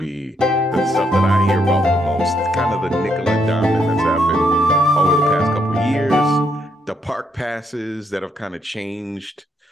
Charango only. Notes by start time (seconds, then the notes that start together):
0.41 E4 G4 C5 E5 G5
0.77 E4 C5 E5 G5
0.95 E4 C5 G5
1.12 E4 C5 E5 G5
1.48 E4 C5 E5 G5
1.67 E4 C5 G5
1.84 A4 C5 F5
2.19 A4 C5 F5
2.38 C5 F5
2.56 A4 C5 F5
2.91 A4 C5 F5
3.09 C5 F5
3.26 E4 A4 C#5 E5 A5
3.63 E4 A4 E5 A5
3.80 E4 A4 A5
3.98 E4 A4 E5 A5
4.33 E4 A4 E5 A5
4.51 E4 A4 A5
4.69 A4 D5 F5
5.05 A4 D5 F5
5.22 D5 F5
5.39 A4 D5 F5
5.75 A4 D5 F5
5.93 D5 F5
6.10 A4 D5 F#5